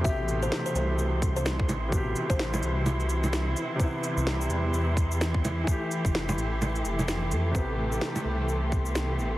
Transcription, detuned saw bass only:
X:1
M:4/4
L:1/16
Q:"Swing 16ths" 1/4=128
K:Am
V:1 name="Detuned saw bass" clef=bass
A,,,4 z2 C,,8 A,,,2- | A,,,2 z A,,,3 C,,8 z2 | z3 C,,3 E,,2 E,,8 | z3 F,,,3 A,,,4 F,,,4 F,,2 |
A,,,4 z2 C,,8 A,,,2 |]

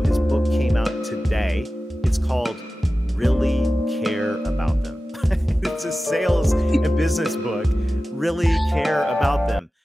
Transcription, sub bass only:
X:1
M:4/4
L:1/16
Q:"Swing 16ths" 1/4=75
K:Dphr
V:1 name="Sub bass" clef=bass
D,,4 z2 C,,2 z D,, D,,2 z2 B,,,2 | C,,3 z3 G,,,2 z2 D,,2 z4 | D,,4 z2 C,,2 z D,, D,,2 z2 B,,,2 |]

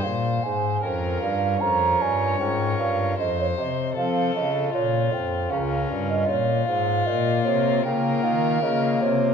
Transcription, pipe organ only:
X:1
M:4/4
L:1/8
Q:1/4=77
K:Bbdor
V:1 name="Pipe organ"
z2 [DFB]2 [DFB]2 [DFB]2 | z2 [CF=A]2 z2 [DFB]2 | z2 [B,FB]2 [B,FB]2 [B,FB]2 |]
V:2 name="Pipe organ" clef=bass
B,, A,, F,, G,, F,, G,, A,, G,, | F,, C, F, D, B,, F,, D,, G,, | B,, A,, B,, C, D, E, D, C, |]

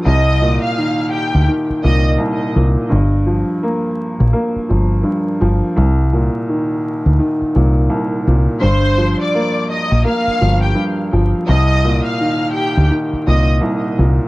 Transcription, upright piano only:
X:1
M:4/4
L:1/8
Q:"Swing 16ths" 1/4=84
K:Cdor
V:1 name="Upright piano" clef=bass
C,, B,, E,2 E, B,, C,, B,, | G,, F, B,2 B, F, G,, F, | C,, B,, E,2 E, B,, C,, B,, | G,, F, B,2 B, F, G,, F, |
C,, B,, E,2 E, B,, C,, B,, |]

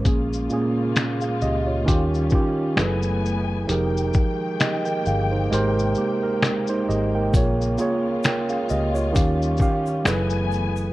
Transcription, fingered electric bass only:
X:1
M:4/4
L:1/8
Q:"Swing 16ths" 1/4=66
K:Bbdor
V:1 name="Fingered electric bass" clef=bass
B,,, z2 D,, E,, z _G,,,2 | F,,, z2 G,,, A,,, z2 A,,, | B,,, z2 D,, E,, z _G,,,2 |]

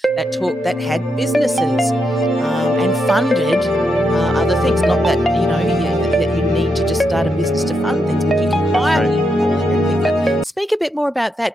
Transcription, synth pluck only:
X:1
M:4/4
L:1/8
Q:1/4=138
K:Bb
V:1 name="Synth pluck"
c6 d g | f6 d c | d6 e a | f4 d2 z2 |
_d6 e _a | _g6 e _d |]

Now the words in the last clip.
that talk that had businesses um, and funded uh, other things. Not that you know you, that you need to just start a business to fund things, but you can hire right. people and, and things like. Speak a bit more about that.